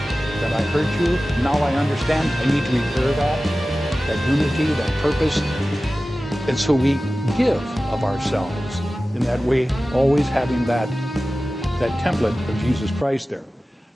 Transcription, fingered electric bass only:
0, 0, Header, 1, 2, 480
1, 0, Start_track
1, 0, Tempo, 477707
1, 101, Time_signature, 4, 2, 24, 8
1, 5862, Tempo, 483481
1, 12992, End_track
2, 0, Start_track
2, 0, Title_t, "Fingered electric bass"
2, 0, Program_c, 0, 33
2, 98, Note_on_c, 0, 32, 104
2, 261, Note_off_c, 0, 32, 0
2, 344, Note_on_c, 0, 32, 89
2, 504, Note_off_c, 0, 32, 0
2, 587, Note_on_c, 0, 29, 91
2, 746, Note_off_c, 0, 29, 0
2, 814, Note_on_c, 0, 32, 88
2, 977, Note_off_c, 0, 32, 0
2, 1058, Note_on_c, 0, 32, 95
2, 1219, Note_off_c, 0, 32, 0
2, 1300, Note_on_c, 0, 29, 87
2, 1461, Note_off_c, 0, 29, 0
2, 1535, Note_on_c, 0, 39, 107
2, 1697, Note_off_c, 0, 39, 0
2, 1776, Note_on_c, 0, 44, 97
2, 1938, Note_off_c, 0, 44, 0
2, 2021, Note_on_c, 0, 34, 101
2, 2181, Note_off_c, 0, 34, 0
2, 2252, Note_on_c, 0, 34, 94
2, 2415, Note_off_c, 0, 34, 0
2, 2481, Note_on_c, 0, 32, 98
2, 2647, Note_off_c, 0, 32, 0
2, 2733, Note_on_c, 0, 34, 85
2, 2896, Note_off_c, 0, 34, 0
2, 2981, Note_on_c, 0, 34, 95
2, 3141, Note_off_c, 0, 34, 0
2, 3218, Note_on_c, 0, 32, 87
2, 3379, Note_off_c, 0, 32, 0
2, 3462, Note_on_c, 0, 41, 101
2, 3622, Note_off_c, 0, 41, 0
2, 3707, Note_on_c, 0, 39, 97
2, 3865, Note_off_c, 0, 39, 0
2, 3941, Note_on_c, 0, 29, 99
2, 4101, Note_off_c, 0, 29, 0
2, 4174, Note_on_c, 0, 29, 90
2, 4336, Note_off_c, 0, 29, 0
2, 4410, Note_on_c, 0, 39, 103
2, 4574, Note_off_c, 0, 39, 0
2, 4646, Note_on_c, 0, 29, 83
2, 4812, Note_off_c, 0, 29, 0
2, 4895, Note_on_c, 0, 31, 101
2, 5058, Note_off_c, 0, 31, 0
2, 5139, Note_on_c, 0, 29, 87
2, 5301, Note_off_c, 0, 29, 0
2, 5372, Note_on_c, 0, 38, 98
2, 5537, Note_off_c, 0, 38, 0
2, 5605, Note_on_c, 0, 43, 99
2, 5773, Note_off_c, 0, 43, 0
2, 5864, Note_on_c, 0, 32, 91
2, 6025, Note_off_c, 0, 32, 0
2, 6108, Note_on_c, 0, 32, 77
2, 6267, Note_off_c, 0, 32, 0
2, 6334, Note_on_c, 0, 32, 87
2, 6498, Note_off_c, 0, 32, 0
2, 6578, Note_on_c, 0, 32, 79
2, 6740, Note_off_c, 0, 32, 0
2, 6818, Note_on_c, 0, 41, 86
2, 6980, Note_off_c, 0, 41, 0
2, 7053, Note_on_c, 0, 44, 80
2, 7216, Note_off_c, 0, 44, 0
2, 7292, Note_on_c, 0, 32, 89
2, 7618, Note_off_c, 0, 32, 0
2, 7774, Note_on_c, 0, 32, 90
2, 7937, Note_off_c, 0, 32, 0
2, 8014, Note_on_c, 0, 32, 84
2, 8177, Note_off_c, 0, 32, 0
2, 8261, Note_on_c, 0, 32, 91
2, 8421, Note_off_c, 0, 32, 0
2, 8502, Note_on_c, 0, 32, 78
2, 8662, Note_off_c, 0, 32, 0
2, 8739, Note_on_c, 0, 41, 94
2, 8900, Note_off_c, 0, 41, 0
2, 8988, Note_on_c, 0, 44, 81
2, 9146, Note_off_c, 0, 44, 0
2, 9224, Note_on_c, 0, 35, 100
2, 9546, Note_off_c, 0, 35, 0
2, 9700, Note_on_c, 0, 36, 97
2, 9861, Note_off_c, 0, 36, 0
2, 9930, Note_on_c, 0, 36, 87
2, 10095, Note_off_c, 0, 36, 0
2, 10167, Note_on_c, 0, 36, 98
2, 10333, Note_off_c, 0, 36, 0
2, 10408, Note_on_c, 0, 36, 77
2, 10574, Note_off_c, 0, 36, 0
2, 10654, Note_on_c, 0, 46, 86
2, 10818, Note_off_c, 0, 46, 0
2, 10886, Note_on_c, 0, 48, 81
2, 11053, Note_off_c, 0, 48, 0
2, 11125, Note_on_c, 0, 36, 93
2, 11455, Note_off_c, 0, 36, 0
2, 11624, Note_on_c, 0, 29, 95
2, 11785, Note_off_c, 0, 29, 0
2, 11867, Note_on_c, 0, 29, 83
2, 12028, Note_off_c, 0, 29, 0
2, 12101, Note_on_c, 0, 29, 84
2, 12264, Note_off_c, 0, 29, 0
2, 12338, Note_on_c, 0, 29, 87
2, 12502, Note_off_c, 0, 29, 0
2, 12590, Note_on_c, 0, 39, 86
2, 12750, Note_off_c, 0, 39, 0
2, 12828, Note_on_c, 0, 41, 81
2, 12990, Note_off_c, 0, 41, 0
2, 12992, End_track
0, 0, End_of_file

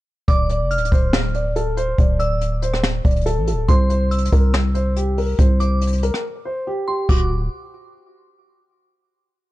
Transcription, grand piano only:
0, 0, Header, 1, 2, 480
1, 0, Start_track
1, 0, Key_signature, -1, "minor"
1, 0, Tempo, 425532
1, 318, Time_signature, 4, 2, 24, 8
1, 10734, End_track
2, 0, Start_track
2, 0, Title_t, "Grand piano"
2, 0, Program_c, 0, 0
2, 315, Note_on_c, 0, 74, 86
2, 540, Note_off_c, 0, 74, 0
2, 562, Note_on_c, 0, 74, 86
2, 1011, Note_off_c, 0, 74, 0
2, 1038, Note_on_c, 0, 72, 86
2, 1262, Note_off_c, 0, 72, 0
2, 1519, Note_on_c, 0, 74, 75
2, 1742, Note_off_c, 0, 74, 0
2, 1759, Note_on_c, 0, 69, 86
2, 1983, Note_off_c, 0, 69, 0
2, 1998, Note_on_c, 0, 72, 84
2, 2222, Note_off_c, 0, 72, 0
2, 2238, Note_on_c, 0, 74, 76
2, 2455, Note_off_c, 0, 74, 0
2, 2472, Note_on_c, 0, 74, 84
2, 2926, Note_off_c, 0, 74, 0
2, 2959, Note_on_c, 0, 72, 75
2, 3183, Note_off_c, 0, 72, 0
2, 3434, Note_on_c, 0, 74, 70
2, 3660, Note_off_c, 0, 74, 0
2, 3676, Note_on_c, 0, 69, 92
2, 3901, Note_off_c, 0, 69, 0
2, 3923, Note_on_c, 0, 69, 78
2, 4145, Note_off_c, 0, 69, 0
2, 4158, Note_on_c, 0, 72, 85
2, 4378, Note_off_c, 0, 72, 0
2, 4395, Note_on_c, 0, 72, 78
2, 4847, Note_off_c, 0, 72, 0
2, 4879, Note_on_c, 0, 70, 85
2, 5102, Note_off_c, 0, 70, 0
2, 5353, Note_on_c, 0, 72, 83
2, 5579, Note_off_c, 0, 72, 0
2, 5602, Note_on_c, 0, 67, 76
2, 5824, Note_off_c, 0, 67, 0
2, 5844, Note_on_c, 0, 70, 78
2, 6065, Note_off_c, 0, 70, 0
2, 6080, Note_on_c, 0, 72, 78
2, 6303, Note_off_c, 0, 72, 0
2, 6320, Note_on_c, 0, 72, 74
2, 6770, Note_off_c, 0, 72, 0
2, 6803, Note_on_c, 0, 70, 85
2, 7025, Note_off_c, 0, 70, 0
2, 7280, Note_on_c, 0, 72, 74
2, 7503, Note_off_c, 0, 72, 0
2, 7525, Note_on_c, 0, 67, 86
2, 7744, Note_off_c, 0, 67, 0
2, 7761, Note_on_c, 0, 67, 73
2, 7984, Note_off_c, 0, 67, 0
2, 7997, Note_on_c, 0, 66, 87
2, 8221, Note_off_c, 0, 66, 0
2, 10734, End_track
0, 0, End_of_file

